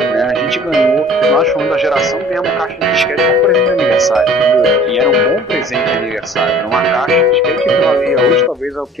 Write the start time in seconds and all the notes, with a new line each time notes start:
0.00 F#4 B4 D#5
0.12 muted clean electric guitar stroke
0.23 muted clean electric guitar stroke
0.35 F#4 B4 D#5
0.48 F#4 B4 D#5
0.60 muted clean electric guitar stroke
0.72 G#4 A#4 D#5
0.85 muted clean electric guitar stroke
0.97 muted clean electric guitar stroke
1.10 G#4 A#4 D#5
1.22 G#4 A#4 B4 D#5
1.35 muted clean electric guitar stroke
1.47 C#5, muted clean electric guitar stroke
1.59 G#4 A#4 D#5
1.84 muted clean electric guitar stroke
1.96 G#4 B4 E5
2.08 muted clean electric guitar stroke
2.20 muted clean electric guitar stroke
2.33 muted clean electric guitar stroke
2.44 G#4 B4 E5
2.57 muted clean electric guitar stroke
2.70 muted clean electric guitar stroke
2.81 F#4 A#4 E5
2.93 F#4 A#4 E5
3.06 muted clean electric guitar stroke
3.18 F#4 A#4 B4 E5
3.31 muted clean electric guitar stroke
3.43 muted clean electric guitar stroke
3.55 F#4 B4 D#5
3.66 C#5, muted clean electric guitar stroke
3.79 F#4 B4 D#5
3.91 F#4 B4 D#5
4.03 muted clean electric guitar stroke
4.15 D#5, muted clean electric guitar stroke
4.27 F#4 B4 D#5
4.40 F#4 B4 D#5
4.53 muted clean electric guitar stroke
4.58 C#5
4.64 G#4 A#4 B4 D#5
4.77 muted clean electric guitar stroke
4.88 muted clean electric guitar stroke
5.00 G#4 A#4 D#5
5.13 G#4 A#4 D#5
5.26 muted clean electric guitar stroke
5.38 muted clean electric guitar stroke
5.50 G#4 A#4 D#5
5.62 muted clean electric guitar stroke
5.74 G#4 B4 E5
5.86 G#4 B4 E5
5.99 muted clean electric guitar stroke
6.11 muted clean electric guitar stroke
6.23 muted clean electric guitar stroke
6.36 G#4 B4 E5
6.47 G#4 B4 E5
6.60 muted clean electric guitar stroke
6.72 F#4 A#4 E5
6.84 F#4 A#4 E5
6.96 muted clean electric guitar stroke
7.08 F#4 A#4 B4 E5
7.20 muted clean electric guitar stroke
7.33 muted clean electric guitar stroke
7.44 F#4 B4 D#5
7.57 C#5, muted clean electric guitar stroke
7.69 F#4 B4 D#5
7.81 F#4 B4 D#5
7.93 muted clean electric guitar stroke
8.05 B4, muted clean electric guitar stroke
8.18 F#4 B4 D#5
8.30 F#4 B4 D#5
8.42 muted clean electric guitar stroke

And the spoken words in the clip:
Né? A gente ganhou, nós falando da geração, ganhamos caixa de disquete como presente de aniversário. E era um bom presente de aniversário. Era uma caixa de disquete equivalia hoje talvez ao que?